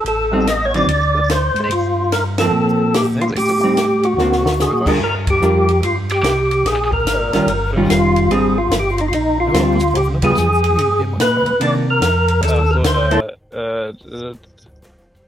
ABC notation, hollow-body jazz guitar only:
X:1
M:4/4
L:1/8
Q:"Swing" 1/4=145
K:Cmix
V:1 name="Hollow-body jazz guitar"
z [G,C_E] z [D,^F,CE] z4 | z3 [F,B,C]3 z2 | z [G,C_E] z2 [D,^A,C^F] z2 [G,D^E^A] | z2 [G,DFB] z4 z |
z3 [_E,G,_DF] z [E,G,DF]3 | [G,CD] z4 z [G,CD] z | z [G,=B,^E] z6 | [_E,B,D] z6 [B,=EA] |]